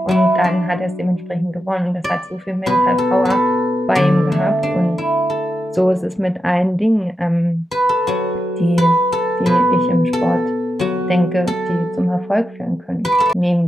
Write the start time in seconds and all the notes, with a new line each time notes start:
Already playing: E4 F#4 A4
0.09 F#3 E4
0.34 F4
0.44 D4
0.49 F#4
2.04 D5
2.66 B2 B4
2.98 A4
3.25 B4
3.30 A4
3.95 D3 D5
4.32 A3
4.63 D4
4.98 E4
5.30 A4
7.71 B4
7.89 A4
8.07 F#3 F#4
8.78 B4
9.12 A4
9.46 B2 B4
10.13 A4
10.79 F#3 F#4
11.47 A4
13.05 B4
13.12 B5 D6
13.18 A4 F#5 A5
13.26 D5 E5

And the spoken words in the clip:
Und dann hat er es dementsprechend gewonnen. Das hat so viel Mental Power bei ihm gehabt. Und so ist es mit allen Dingen, ähm, die, die ich im Sport denke, die zum Erfolg führen können. Neben,